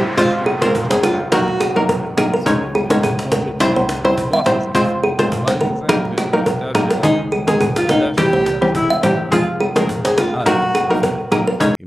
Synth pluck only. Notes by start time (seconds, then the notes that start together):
Already playing: G3 C4 E4 C5
0.17 G#3 C4 F4 C5
0.62 G#3 C4 F4 C5
1.32 F#3 A#3 D#4 A#4
1.76 F#3 A#3 D#4 A#4
2.17 F#3 A#3 D#4 A#4
2.46 G#3 C#4 D#4 C#5
2.90 G#3 C#4 D#4 C#5
3.60 G3 C4 E4 C5
4.04 G3 C4 E4 C5
4.46 G3 C4 E4 C5
4.75 G#3 C4 F4 C5
5.19 G#3 C4 F4 C5
5.89 F#3 A#3 D#4 A#4
6.33 F#3 A#3 D#4 A#4
6.75 F#3 A#3 D#4 A#4
7.03 D#3 G#3 C#4 G#4
7.47 D#3 G#3 C#4 G#4
8.17 E3 G3 C4 G4
8.61 E3 G3 C4 G4
9.03 E3 G3 C4 G4
9.31 F3 G#3 C4 G#4
9.76 F3 G#3 C4 G#4
10.46 F#3 A#3 D#4 A#4
10.90 F#3 A#3 D#4 A#4
11.32 F#3 A#3 D#4 A#4
11.60 G#3 C#4 D#4 C#5